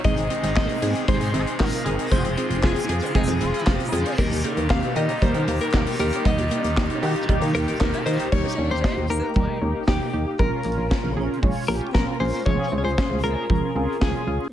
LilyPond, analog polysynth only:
\new Staff \with { instrumentName = "Analog polysynth" } { \time 4/4 \key ees \mixolydian \tempo 4 = 116 <c' ees' aes'>8 <c' ees' aes'>8 <c' ees' bes'>8 <c' ees' aes'>8 <c' ees' aes'>8 <c' ees' aes'>8 <c' ees' f'>8 <c' ees' aes'>8 | <c' f' aes'>8 <c' f' aes'>8 <c' f' aes'>8 <c' f' aes'>8 <c' f' aes'>8 <c' f' aes'>8 <c' f' g'>8 <c' f' aes'>8 | <bes ees' g'>8 <bes ees' g'>8 <bes ees' g'>8 <bes ees' g'>8 <bes ees' bes'>8 <bes ees' g'>8 g'8 <bes ees' g'>8~ | <bes ees' g'>8 <bes ees' g'>8 <bes ees' g'>8 <bes ees' g'>8 <bes ees' g'>8 <bes ees'>8 <bes g'>8 <bes ees' g'>8 |
<bes ees' g'>8 <bes ees' g'>8 <bes ees' g'>8 <bes ees' g'>8 <bes ees' g'>8 <bes ees' g'>8 <bes ees' g'>8 <bes ees' g'>8 | <des' f' bes'>8 <des' f' bes'>8 <des' f' bes'>8 <des' f' bes'>8 <des' f' des''>8 <des' f' g'>8 <des' f' bes'>8 <des' f' bes'>8 | <des' f' aes'>8 <des' f' aes'>8 <des' f' aes'>8 <des' f' aes'>8 <des' f' aes'>8 <des' f' aes'>8 <des' f' aes'>8 <des' f' aes'>8 | }